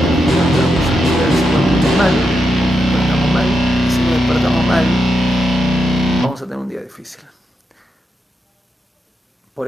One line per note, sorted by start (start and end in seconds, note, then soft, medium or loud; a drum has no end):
0.00 0.24 E1 medium
0.00 0.26 E2 medium
0.00 0.26 B2 medium
0.00 0.26 E3 loud
0.00 mid tom medium
0.27 0.74 F1 medium
0.27 0.76 F2 medium
0.27 0.76 C3 medium
0.27 0.77 F3 medium
0.27 snare medium
0.52 snare medium
0.76 1.25 E1 medium
0.76 1.28 E2 medium
0.76 1.28 B2 medium
0.76 1.28 E3 medium
0.76 kick medium
1.03 snare medium
1.29 1.78 B0 medium
1.29 1.80 B1 medium
1.29 1.81 F#2 medium
1.29 1.81 B2 medium
1.29 snare medium
1.55 floor tom medium
1.82 6.16 B0 medium
1.82 6.19 B1 medium
1.82 6.20 F#2 medium
1.82 6.23 B2 loud
1.82 snare medium
1.82 crash medium